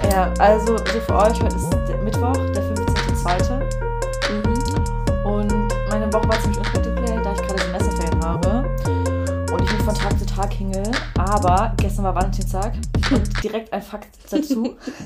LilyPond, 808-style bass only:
\new Staff \with { instrumentName = "808-style bass" } { \clef bass \time 4/4 \key bes \dorian \tempo 4 = 143 bes,,2~ bes,,8 bes,,8. bes,,8 f16 | f,,4 f,4.~ f,16 f,,8 f,,8. | ees,,2~ ees,,8 ees,,8 g,16 ees,,8. | ees,,4 ees,,4~ ees,,16 ees,16 ees,,16 ees,,8 ees,,8. |
bes,,2~ bes,,8 bes,,8. bes,,8 f16 | f,,4 f,4.~ f,16 f,,8 f,,8. | ees,,2~ ees,,8 ees,,8 g,16 ees,,8. | ees,,4 ees,,4~ ees,,16 ees,16 ees,,16 ees,,8 ees,,8. | }